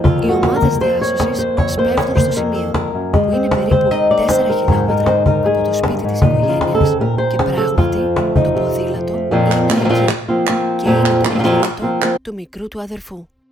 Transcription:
0.00 0.23 F3 medium
0.00 0.24 A#3 soft
0.00 0.55 F4 medium
0.05 0.80 F2 medium
0.05 cajon bass medium
0.24 0.62 A#3 soft
0.24 cajon slap soft
0.29 0.55 F#4 medium
0.43 cajon slap medium
0.56 0.81 A#4 medium
0.62 1.19 A#3 medium
0.62 cajon bass medium
0.81 1.57 F2 medium
0.81 1.01 C5 medium
1.01 1.38 C#5 medium
1.20 1.56 A#3 medium
1.20 cajon slap medium
1.39 1.57 C5 medium
1.39 cajon slap soft
1.57 2.35 F2 medium
1.57 1.77 C#5 medium
1.57 cajon bass medium
1.57 cajon slap soft
1.78 2.16 A#3 soft
1.78 1.97 C5 medium
1.78 cajon slap soft
1.97 2.15 C#5 medium
1.97 cajon slap medium
2.15 3.11 A#3 soft
2.15 2.35 C5 medium
2.15 cajon bass medium
2.36 2.73 F2 medium
2.36 2.54 A#4 medium
2.54 2.74 A4 medium
2.74 2.94 F2 soft
2.74 3.14 A#4 medium
2.74 cajon slap medium
2.94 3.13 F#2 soft
2.94 cajon slap soft
3.13 4.66 G#3 medium
3.13 cajon bass medium
3.13 cajon slap soft
3.33 3.71 C4 soft
3.33 cajon slap soft
3.51 cajon slap medium
3.71 4.29 C4 medium
3.71 3.91 C5 medium
3.71 cajon bass medium
3.91 4.66 D#3 medium
3.91 4.10 D#5 medium
4.11 4.30 D5 medium
4.29 4.88 C4 medium
4.29 4.68 C5 medium
4.29 cajon slap medium
4.49 4.88 A#4 medium
4.49 cajon slap soft
4.68 5.84 G#2 medium
4.68 4.89 C5 medium
4.68 cajon bass medium
4.68 cajon slap soft
4.87 5.26 D#3 medium
4.87 5.06 A#4 medium
4.87 cajon slap soft
5.06 5.26 C5 medium
5.06 cajon slap medium
5.26 5.44 D#3 medium
5.26 5.45 A#4 medium
5.26 cajon bass medium
5.45 6.20 D#3 medium
5.45 6.23 G#4 medium
5.66 6.21 D#4 soft
5.83 6.03 G2 medium
5.83 cajon slap medium
6.03 6.23 G#2 medium
6.03 cajon slap soft
6.22 6.42 A#2 medium
6.22 6.87 D#4 medium
6.22 cajon bass medium
6.42 6.80 C#3 medium
6.42 cajon slap soft
6.49 6.74 F4 medium
6.61 8.17 C4 soft
6.61 cajon slap medium
6.75 7.00 A4 medium
6.81 7.00 C#3 medium
6.81 cajon bass medium
7.00 7.39 A#2 medium
7.00 7.18 A#4 medium
7.18 7.57 C5 medium
7.39 7.76 C#3 soft
7.39 cajon slap medium
7.58 7.77 A4 medium
7.78 9.30 F2 medium
7.78 8.55 F4 medium
7.78 cajon bass medium
7.78 cajon slap soft
7.97 8.35 F3 medium
8.16 9.13 A3 soft
8.16 cajon slap medium
8.36 8.93 F3 medium
8.36 8.94 D#4 medium
8.36 cajon bass medium
8.55 8.93 C3 medium
8.55 9.32 F4 medium
8.94 9.30 F3 medium
9.14 9.30 A3 soft
9.31 9.69 F2 medium
9.31 9.69 A#2 medium
9.31 9.70 F3 medium
9.31 9.70 A#3 medium
9.31 9.70 C4 medium
9.31 9.69 F4 medium
9.51 clap medium
9.70 9.75 F3 soft
9.70 9.75 A#3 soft
9.70 9.76 C4 medium
9.70 9.76 F4 medium
9.70 clap medium
9.76 9.79 A#2 medium
9.76 9.79 F3 medium
9.76 9.79 A#3 soft
9.76 9.80 C4 medium
9.76 9.80 F4 medium
9.80 9.83 A#2 medium
9.80 9.84 F3 medium
9.80 9.84 A#3 medium
9.80 9.84 C4 medium
9.80 9.84 F4 medium
9.85 9.88 A#2 medium
9.85 9.88 F3 medium
9.85 9.89 A#3 medium
9.85 9.89 C4 medium
9.85 9.89 F4 medium
9.89 10.07 F2 medium
9.89 10.07 A#2 medium
9.89 10.07 F3 medium
9.89 10.07 A#3 medium
9.89 10.07 C4 medium
9.89 10.08 F4 medium
10.08 muted nylon-string guitar stroke medium
10.08 clap medium
10.28 10.47 F3 soft
10.28 10.47 A#3 soft
10.28 10.47 C4 medium
10.28 10.47 F4 medium
10.47 10.85 F3 medium
10.47 10.86 A#3 medium
10.47 10.86 C4 medium
10.47 10.86 F4 medium
10.47 clap medium
10.86 11.24 F2 medium
10.86 11.24 A#2 medium
10.86 11.24 F3 medium
10.86 11.24 A#3 medium
10.86 11.24 C4 medium
10.86 11.23 F4 medium
11.05 clap medium
11.24 11.29 F3 soft
11.24 11.29 A#3 medium
11.24 11.30 C4 medium
11.24 11.30 F4 medium
11.24 clap medium
11.30 11.33 A#2 soft
11.30 11.34 F3 medium
11.30 11.34 A#3 medium
11.30 11.34 C4 medium
11.30 11.34 F4 medium
11.34 11.37 A#2 medium
11.34 11.38 F3 medium
11.34 11.38 A#3 medium
11.34 11.39 C4 medium
11.34 11.39 F4 medium
11.39 11.43 A#2 medium
11.39 11.42 F3 medium
11.39 11.43 A#3 medium
11.39 11.43 C4 medium
11.39 11.44 F4 medium
11.44 11.61 F2 medium
11.44 11.62 A#2 medium
11.44 11.62 F3 medium
11.44 11.62 A#3 medium
11.44 11.62 C4 medium
11.44 11.63 F4 medium
11.63 muted nylon-string guitar stroke medium
11.63 clap medium
11.82 12.01 F3 soft
11.82 12.01 A#3 soft
11.82 12.01 C4 medium
11.82 12.01 F4 medium
12.02 12.18 F3 medium
12.02 12.18 A#3 medium
12.02 12.18 C4 medium
12.02 12.18 F4 medium
12.02 clap medium

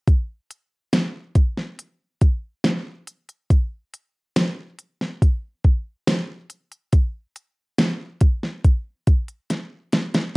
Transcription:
0.07 kick medium
0.07 closed hi-hat medium
0.51 closed hi-hat medium
0.93 snare medium
0.93 closed hi-hat medium
1.35 kick medium
1.35 closed hi-hat medium
1.57 snare soft
1.79 closed hi-hat medium
2.21 kick medium
2.21 closed hi-hat medium
2.64 snare medium
2.64 closed hi-hat medium
3.07 closed hi-hat medium
3.29 closed hi-hat soft
3.50 kick medium
3.50 closed hi-hat medium
3.94 closed hi-hat medium
4.36 snare medium
4.36 closed hi-hat medium
4.79 closed hi-hat medium
5.01 snare soft
5.22 kick medium
5.22 closed hi-hat medium
5.64 kick medium
5.64 closed hi-hat medium
6.07 snare medium
6.07 closed hi-hat medium
6.50 closed hi-hat medium
6.72 closed hi-hat soft
6.93 kick medium
6.93 closed hi-hat medium
7.36 closed hi-hat medium
7.78 snare loud
7.78 closed hi-hat medium
8.21 kick medium
8.21 closed hi-hat medium
8.43 snare soft
8.64 kick medium
8.64 closed hi-hat medium
9.07 kick medium
9.07 closed hi-hat medium
9.28 closed hi-hat soft
9.50 snare soft
9.50 closed hi-hat medium
9.92 snare medium
9.92 closed hi-hat medium
10.14 snare medium
10.14 closed hi-hat soft

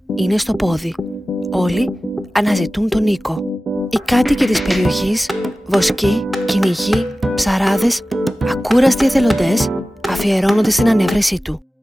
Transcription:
0.09 0.27 G3 medium
0.09 0.27 B3 medium
0.09 0.27 D4 medium
0.09 0.27 B4 medium
0.54 0.71 G3 medium
0.54 0.71 B3 medium
0.54 0.71 D4 medium
0.54 0.71 B4 medium
0.54 finger snap medium
0.54 cross-stick loud
0.98 1.16 G3 medium
0.98 1.16 B3 medium
0.98 1.16 D4 medium
0.98 1.16 B4 medium
0.98 finger snap medium
0.98 cross-stick medium
1.28 1.70 G3 medium
1.28 1.70 B3 medium
1.28 1.70 D4 medium
1.28 1.70 B4 loud
1.58 finger snap medium
1.58 cross-stick medium
1.73 1.90 G3 medium
1.73 1.90 B3 medium
1.73 1.90 D4 medium
1.73 1.90 B4 medium
1.88 finger snap medium
1.88 cross-stick medium
2.03 2.19 G3 medium
2.03 2.19 B3 medium
2.03 2.20 D4 medium
2.03 2.20 B4 medium
2.18 finger snap medium
2.18 cross-stick medium
2.47 2.64 G3 medium
2.47 2.65 B3 medium
2.47 2.65 D4 medium
2.47 2.65 B4 medium
2.92 3.09 G3 medium
2.92 3.09 B3 medium
2.92 3.09 D4 medium
2.92 3.09 B4 medium
2.92 finger snap medium
2.92 cross-stick loud
3.36 3.54 G3 medium
3.36 3.54 B3 medium
3.36 3.54 D4 medium
3.36 3.54 B4 medium
3.66 3.83 G3 medium
3.66 3.83 B3 medium
3.66 3.83 D4 medium
3.66 3.84 B4 loud
3.96 finger snap medium
3.96 cross-stick medium
4.11 4.52 G3 medium
4.11 4.52 B3 medium
4.11 4.52 D4 medium
4.11 4.52 B4 medium
4.25 snare medium
4.41 snare medium
4.55 4.82 G3 medium
4.55 4.82 B3 medium
4.55 4.83 D4 medium
4.55 4.83 B4 medium
4.55 snare medium
4.71 snare medium
4.85 5.02 G3 medium
4.85 5.02 B3 medium
4.85 5.02 D4 medium
4.85 5.02 B4 loud
4.85 4.99 B4 loud
4.85 low conga medium
5.29 5.46 G3 medium
5.29 5.46 B3 medium
5.29 5.46 D4 medium
5.29 5.43 A4 medium
5.29 5.46 B4 medium
5.29 finger snap medium
5.29 cross-stick loud
5.44 high bongo medium
5.74 5.91 G3 medium
5.74 5.91 B3 medium
5.74 5.91 D4 medium
5.74 5.88 A4 medium
5.74 5.92 B4 medium
5.74 finger snap medium
5.74 cross-stick medium
5.74 high bongo medium
5.89 high bongo medium
5.89 low bongo medium
6.03 6.45 G3 medium
6.03 6.45 B3 medium
6.03 6.45 D4 medium
6.03 6.45 B4 loud
6.03 6.17 B4 medium
6.03 low conga medium
6.33 6.47 B4 medium
6.33 finger snap medium
6.33 cross-stick medium
6.49 6.65 G3 medium
6.49 6.65 B3 medium
6.49 6.65 D4 medium
6.49 6.65 B4 medium
6.49 low bongo medium
6.63 finger snap medium
6.63 cross-stick medium
6.63 high bongo medium
6.78 6.95 G3 medium
6.78 6.95 B3 medium
6.78 6.95 D4 medium
6.78 6.95 B4 medium
6.93 7.07 B4 medium
6.93 finger snap medium
6.93 cross-stick medium
6.93 low conga medium
7.22 7.40 G3 medium
7.22 7.40 B3 medium
7.22 7.40 D4 medium
7.22 7.40 B4 medium
7.22 7.36 B4 loud
7.22 low conga medium
7.67 7.84 G3 medium
7.67 7.84 B3 medium
7.67 7.84 D4 medium
7.67 7.80 A4 medium
7.67 7.84 B4 medium
7.67 finger snap medium
7.67 cross-stick loud
7.82 high bongo medium
8.11 8.29 G3 medium
8.11 8.29 B3 medium
8.11 8.29 D4 medium
8.11 8.25 A4 medium
8.11 8.29 B4 medium
8.11 high bongo medium
8.27 high bongo medium
8.27 low bongo medium
8.41 8.58 G3 medium
8.41 8.58 B3 medium
8.41 8.59 D4 medium
8.41 8.59 B4 medium
8.41 8.55 B4 medium
8.41 low conga medium
8.71 8.84 B4 medium
8.71 finger snap medium
8.71 cross-stick medium
8.86 9.27 G3 medium
8.86 9.27 B3 medium
8.86 9.27 D4 medium
8.86 9.27 B4 medium
8.86 low bongo medium
9.00 9.44 D5 medium
9.00 finger snap medium
9.00 cross-stick medium
9.00 high bongo medium
9.30 9.58 G3 medium
9.30 9.58 B3 medium
9.30 9.58 D4 medium
9.30 9.58 B4 medium
9.30 finger snap medium
9.30 cross-stick medium
9.30 low conga medium
9.59 9.77 G3 medium
9.59 9.77 C4 medium
9.59 9.77 F4 medium
9.59 9.77 A4 loud
9.59 low conga medium
10.04 10.21 G3 medium
10.04 10.21 C4 medium
10.04 10.21 F4 medium
10.04 10.22 A4 medium
10.04 finger snap medium
10.04 cross-stick loud
10.19 high bongo medium
10.49 10.66 G3 medium
10.49 10.66 C4 medium
10.49 10.66 F4 medium
10.49 10.67 A4 medium
10.49 finger snap medium
10.49 cross-stick medium
10.49 high bongo medium
10.64 high bongo medium
10.64 low bongo medium
10.78 11.16 G3 medium
10.78 11.16 C4 medium
10.78 11.16 F4 medium
10.78 11.16 A4 loud
10.78 low conga medium
11.08 finger snap medium
11.08 cross-stick medium

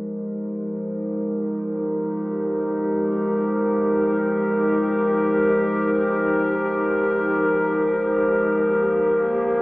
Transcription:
0.00 8.44 F1 medium
0.00 9.62 F3 medium
0.00 8.47 G#3 medium
0.00 8.47 D#4 medium
0.00 9.62 G4 medium
0.00 9.62 A#4 medium
8.47 9.62 G1 medium
8.57 9.62 A#3 medium
9.38 9.62 D4 medium

